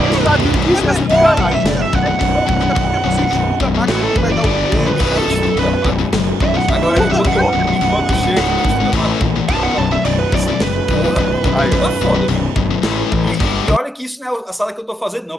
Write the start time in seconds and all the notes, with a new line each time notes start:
Already playing: D5
0.00 B0 B1 F#2 B2
0.12 snare
0.26 B0 B1 F#2 B2, mid tom
0.40 floor tom
0.54 B0 B1 F#2 B2, kick, crash
0.81 B0 B1 F#2
0.96 B1 F#2
1.09 B0 B1 F#2 F#5, crash
1.25 A5
1.37 B0 B1 F#2 F#5, kick
1.51 B1 F#2 E5
1.64 F#1 B1 F#2, snare, crash
1.69 D5
1.81 E5
1.93 B0 B1 F#2 F#5, kick
2.06 B1 F#2
2.19 B0 B1 F#2, kick, crash
2.47 B0 B1 F#2, kick
2.61 B1 F#2
2.75 B0 B1 F#2, kick, crash
3.04 B0 B1 F#2
3.18 B1 F#2
3.31 B0 B1 F#2, crash
3.60 B0 B1 F#2, kick
3.75 B1 F#2
3.88 A1 A2 E3 A3 F#4, snare, crash
4.04 A4
4.15 F#1 A2 E3 B4, kick
4.29 A2 E3 D5
4.43 G1 G2 D3 G3, kick, crash
4.72 A#1 G2 D3, kick
4.87 G2 D3 B4
4.99 B0 B1 F#2 B2, kick, crash
5.18 A4
5.28 B0 B1 F#2
5.43 B1 F#2
5.56 B0 B1 F#2 B4, crash
5.84 B0 B1 F#2, kick
5.99 B1 F#2
6.13 F#1 B1 F#2, snare, crash
6.40 B0 B1 F#2 E5, kick
6.54 B1 F#2 F#5
6.68 B0 B1 F#2 E5, kick, crash
6.83 E5
6.96 B0 B1 F#2 F#5, kick
7.10 B1 F#2 E5
7.24 B0 B1 F#2 F#5, kick, crash
7.53 B0 B1 F#2
7.67 B1 F#2
7.81 B0 B1 F#2, crash
8.09 D1 B1 F#2, kick
8.23 B1 F#2
8.36 C#1 C#2 G#2 C#3, snare, crash
8.65 G#1 C#2 G#2, kick
8.80 C#2 G#2
8.92 A1 A2 E3 A3, kick, crash
9.21 A#1 A2 E3, kick
9.36 A2 E3
9.49 B0 B1 F#2 B2 A5, kick, crash
9.64 F#5
9.77 B0 B1 F#2 A5
9.91 B1 F#2 E5
10.05 B0 B1 F#2 D5, crash
10.19 B4
10.32 B0 B1 F#2 D5, kick
10.48 B1 F#2
10.60 F#1 B1 F#2 B4, snare, crash
10.88 B0 B1 F#2, kick
11.04 B1 F#2
11.16 B0 B1 F#2, kick, crash
11.44 B0 B1 F#2, kick
11.59 B1 F#2
11.71 B0 B1 F#2, kick, crash
12.01 B0 B1 F#2
12.15 B1 F#2
12.28 B0 B1 F#2, crash
12.56 G1 B1 F#2, kick
12.71 B1 F#2
12.83 A1 A2 E3 A3, snare, crash
13.12 A1 A2 E3, kick
13.28 A2 E3
13.40 G1 G2 D3 G3, kick, crash
13.68 C#2 G2 D3, kick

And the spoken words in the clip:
Ele tá dizendo que isso é ia ser do caralho, ainda, É melhor ainda, porque você estuda a máquina que vai dar o prêmio, e sabe? Estuda a máquina, pô. Estuda, Agora, e, e, e, quando chega, que estuda a máquina? Pronto. Porra, Rodrigo, Aí, tá foda, viu? E, e, e, olha que isso não é a sala que eu estou fazendo, não,